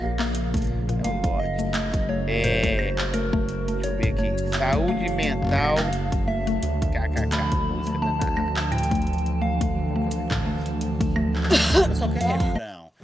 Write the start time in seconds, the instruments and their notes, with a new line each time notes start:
Already playing: detuned saw bass A#1, ambient pad C#3 F3 A#3 F4 A#4, soft synth lead F5
0.00 synth arpeggio sound A#3, high woodblock
0.19 synth arpeggio sound A#3, clap
0.35 closed hi-hat
0.54 synth arpeggio sound A3, kick, closed hi-hat
0.57 closed hi-hat
0.62 closed hi-hat
0.64 closed hi-hat
0.89 synth arpeggio sound A#2, closed hi-hat
1.04 detuned saw bass F#1, synth arpeggio sound A3, soft synth lead F5, closed hi-hat
1.24 kick, closed hi-hat
1.29 ambient pad F#3
1.39 soft synth lead D#5
1.59 synth arpeggio sound A3, shaker
1.67 ambient pad F#4
1.74 synth arpeggio sound A3, clap, closed hi-hat
1.94 kick, closed hi-hat
2.09 synth arpeggio sound A3, soft synth lead C#5
2.44 synth arpeggio sound A2, soft synth lead C5, closed hi-hat
2.63 synth arpeggio sound A3, kick, closed hi-hat
2.79 high woodblock
2.98 clap
3.14 synth arpeggio sound A3, soft synth lead A#4, closed hi-hat, high woodblock
3.33 synth arpeggio sound A3, kick
3.47 ambient pad A5, closed hi-hat
3.68 synth arpeggio sound A3, closed hi-hat
3.84 soft synth lead C#5, closed hi-hat
4.03 synth arpeggio sound A2, kick, closed hi-hat
4.18 synth arpeggio sound A3, soft synth lead C#5
4.38 shaker
4.53 clap, closed hi-hat
4.73 synth arpeggio sound A3, kick, closed hi-hat
4.88 synth arpeggio sound A3, soft synth lead F5
5.08 closed hi-hat
5.23 synth arpeggio sound A3, closed hi-hat
5.42 kick
5.45 kick
5.47 kick
5.49 kick
5.51 kick
5.53 kick
5.56 synth arpeggio sound A2, kick, high woodblock
5.64 high woodblock
5.70 high woodblock
5.77 synth arpeggio sound A3, clap, closed hi-hat, high woodblock
5.81 high woodblock
5.88 high woodblock
5.93 closed hi-hat
6.12 kick, closed hi-hat
6.28 synth arpeggio sound A3, soft synth lead E5
6.47 synth arpeggio sound A3, closed hi-hat
6.63 detuned saw bass D2, ambient pad D3, closed hi-hat
6.82 ambient pad F3, synth arpeggio sound A3, kick, closed hi-hat
7.17 synth arpeggio sound A2, ambient pad E3, shaker
7.32 synth arpeggio sound A3, soft synth lead B5, clap, closed hi-hat
7.52 kick, closed hi-hat
7.87 synth arpeggio sound A3, closed hi-hat
8.02 synth arpeggio sound A3, soft synth lead A5
8.21 kick, closed hi-hat
8.37 synth arpeggio sound A3, high woodblock
8.56 clap
8.72 synth arpeggio sound A2, soft synth lead G5, closed hi-hat, high woodblock
8.78 closed hi-hat
8.83 closed hi-hat
8.91 synth arpeggio sound A3, kick, closed hi-hat
8.95 closed hi-hat
9.02 closed hi-hat
9.07 closed hi-hat
9.13 closed hi-hat
9.18 closed hi-hat
9.26 closed hi-hat
9.41 synth arpeggio sound A3, soft synth lead F5
9.61 synth arpeggio sound A3, kick, closed hi-hat
9.96 synth arpeggio sound A3
10.11 closed hi-hat, shaker
10.31 synth arpeggio sound A2, kick, clap
10.46 synth arpeggio sound A3
10.66 closed hi-hat
10.81 closed hi-hat
11.01 synth arpeggio sound A3, kick, closed hi-hat
11.16 synth arpeggio sound A3, high woodblock
11.36 clap
11.43 clap
11.51 synth arpeggio sound A3, clap, closed hi-hat
11.61 clap
11.70 kick, closed hi-hat
11.86 synth arpeggio sound A2
12.05 synth arpeggio sound A3
12.21 detuned saw bass F2, ambient pad C3, soft synth lead F5, closed hi-hat
12.40 kick, closed hi-hat
12.55 synth arpeggio sound A3, soft synth lead D#5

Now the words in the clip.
anos. É o Lorde. É, deixa eu ver aqui. Saúde mental. KKK. Música da Nahara. Qual que é o refrãozinho? Eu só quero refrão.